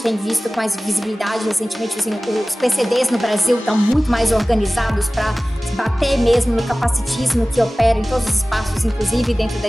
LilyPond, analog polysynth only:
\new Staff \with { instrumentName = "Analog polysynth" } { \time 4/4 \key f \minor \tempo 4 = 124 <aes ees' f' g'>2 <aes ees' f' g'>2 | <g ees' f' g'>4 <g ees' f' g'>4 <e' g'>8 <aes e' g'>8 <aes e' g'>8 <aes e' g'>8 | <aes ees' f' g'>2 <des' ees' f' aes'>2 | <bes des' f' g'>4. <bes des' e' aes'>2~ <bes des' e' aes'>8 |
<aes ees' f' g'>2 <des' ees' f' aes'>2 | }